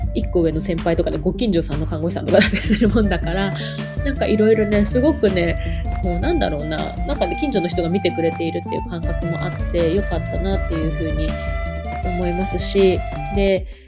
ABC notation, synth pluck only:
X:1
M:4/4
L:1/8
Q:1/4=160
K:Dm
V:1 name="Synth pluck" clef=bass
G,, G,, G,, G, G,, G,, D, G, | G,, G,, G,, G, G,, G,, D, G, | D, D, D, A, D, D, E, A, | D, D, D, A, D, D, E, A, |
F, F, F, B, F, F, A, B, | F, F, F, B, F, F, A, B, | D, D, D, A, D, D, E, A, | D, D, D, A, D, D, E, A, |
G,, G,, G,, G, G,, G,, D, G, |]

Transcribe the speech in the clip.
1個上の先輩とかでご近所さんの看護師さんとかだったりするもんだから なんかいろいろねすごくねこうなんだろうななんかね近所の人が見てくれているっていう感覚もあってよかったなっていうふうに思いますしで、